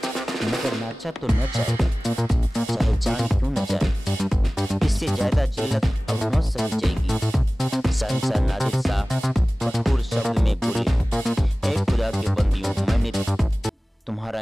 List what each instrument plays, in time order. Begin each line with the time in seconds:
0.03 analog synth bass C3, snare, open hi-hat, shaker
0.15 analog synth bass C3, snare, closed hi-hat, shaker
0.28 analog synth bass C2, kick, snare, closed hi-hat, shaker
0.34 snare
0.40 snare, closed hi-hat
0.47 snare
0.53 analog synth bass C3, kick, snare, open hi-hat, shaker
0.59 snare
0.65 analog synth bass C3, snare, closed hi-hat, shaker
0.72 snare
0.78 high tom
0.91 high tom
1.16 mid tom
1.29 analog synth bass A#1, kick, closed hi-hat, crash, shaker
1.41 closed hi-hat
1.54 analog synth bass A#2, open hi-hat, shaker
1.67 analog synth bass A#2, closed hi-hat, shaker
1.79 analog synth bass A#1, kick, snare, closed hi-hat, shaker
1.92 closed hi-hat
2.05 analog synth bass A#2, open hi-hat, shaker
2.17 analog synth bass A#2, closed hi-hat, shaker
2.29 analog synth bass A#1, kick, closed hi-hat, shaker
2.43 closed hi-hat
2.55 analog synth bass A#2, open hi-hat, shaker
2.68 analog synth bass A#2, closed hi-hat, shaker
2.80 analog synth bass A#1, kick, snare, closed hi-hat, shaker
2.93 kick, closed hi-hat
3.06 analog synth bass A#2, open hi-hat, shaker
3.19 analog synth bass A#2, open hi-hat, shaker
3.31 analog synth bass G1, kick, closed hi-hat, shaker
3.44 closed hi-hat
3.56 analog synth bass G2, open hi-hat, shaker
3.69 analog synth bass G2, closed hi-hat, shaker
3.80 analog synth bass G1, kick, snare, closed hi-hat, shaker
3.95 open hi-hat
4.06 analog synth bass G2, open hi-hat, shaker
4.19 analog synth bass G2, closed hi-hat, shaker
4.31 analog synth bass G1, kick, closed hi-hat, shaker
4.44 snare, closed hi-hat
4.57 analog synth bass G2, open hi-hat, shaker
4.69 analog synth bass G2, closed hi-hat, shaker
4.81 analog synth bass G1, kick, snare, closed hi-hat, shaker
4.96 closed hi-hat
5.07 analog synth bass G2, open hi-hat, shaker
5.20 analog synth bass G2, closed hi-hat, shaker
5.32 analog synth bass A1, kick, closed hi-hat, shaker
5.45 closed hi-hat
5.57 analog synth bass A2, open hi-hat, shaker
5.70 analog synth bass A2, closed hi-hat, shaker
5.83 analog synth bass A1, kick, snare, closed hi-hat, shaker
5.96 closed hi-hat
6.08 analog synth bass A2, open hi-hat, shaker
6.21 analog synth bass A2, closed hi-hat, shaker
6.33 analog synth bass A1, kick, closed hi-hat, shaker
6.46 closed hi-hat
6.58 analog synth bass A2, open hi-hat, shaker
6.71 analog synth bass A2, closed hi-hat, shaker
6.83 analog synth bass A1, kick, snare, closed hi-hat, shaker
6.97 kick, closed hi-hat
7.09 analog synth bass A2, open hi-hat, shaker
7.22 analog synth bass A2, open hi-hat, shaker
7.34 analog synth bass C2, kick, closed hi-hat, shaker
7.47 closed hi-hat
7.59 analog synth bass C3, open hi-hat, shaker
7.72 analog synth bass C3, closed hi-hat, shaker
7.84 analog synth bass C2, kick, snare, closed hi-hat, shaker
7.97 open hi-hat
8.09 analog synth bass C3, open hi-hat, shaker
8.23 analog synth bass C3, closed hi-hat, shaker
8.35 analog synth bass C2, kick, closed hi-hat, shaker
8.48 snare, closed hi-hat
8.60 analog synth bass C3, open hi-hat, shaker
8.73 analog synth bass C3, closed hi-hat, shaker
8.85 analog synth bass C2, kick, snare, closed hi-hat, shaker
8.98 closed hi-hat
9.10 analog synth bass C3, open hi-hat, shaker
9.23 analog synth bass C3, closed hi-hat, shaker
9.36 analog synth bass A#1, kick, closed hi-hat, shaker
9.48 closed hi-hat
9.60 analog synth bass A#2, open hi-hat, shaker
9.74 analog synth bass A#2, closed hi-hat, shaker
9.86 analog synth bass A#1, kick, snare, closed hi-hat, shaker
9.99 closed hi-hat
10.11 analog synth bass A#2, open hi-hat, shaker
10.24 analog synth bass A#2, closed hi-hat, shaker
10.37 analog synth bass A#1, kick, closed hi-hat, shaker
10.49 closed hi-hat
10.62 analog synth bass A#2, open hi-hat, shaker
10.75 analog synth bass A#2, closed hi-hat, shaker
10.87 analog synth bass A#1, kick, snare, closed hi-hat, shaker
11.00 kick, closed hi-hat
11.11 analog synth bass A#2, open hi-hat, shaker
11.25 analog synth bass A#2, open hi-hat, shaker
11.37 analog synth bass G1, kick, closed hi-hat, shaker
11.51 closed hi-hat
11.62 analog synth bass G2, open hi-hat, shaker
11.75 analog synth bass G2, closed hi-hat, shaker
11.88 analog synth bass G1, kick, snare, closed hi-hat, shaker
12.02 open hi-hat
12.13 analog synth bass G2, open hi-hat, shaker
12.25 analog synth bass G2, closed hi-hat, shaker
12.38 analog synth bass G1, kick, closed hi-hat, shaker
12.51 snare, closed hi-hat
12.63 analog synth bass G2, open hi-hat, shaker
12.77 analog synth bass G2, closed hi-hat, shaker
12.88 analog synth bass G1, kick, snare, closed hi-hat, shaker
13.01 closed hi-hat
13.14 analog synth bass G2, open hi-hat, shaker
13.27 analog synth bass G2, closed hi-hat, shaker
13.39 analog synth bass A1, kick, closed hi-hat, shaker
13.52 closed hi-hat
13.64 analog synth bass A2, open hi-hat, shaker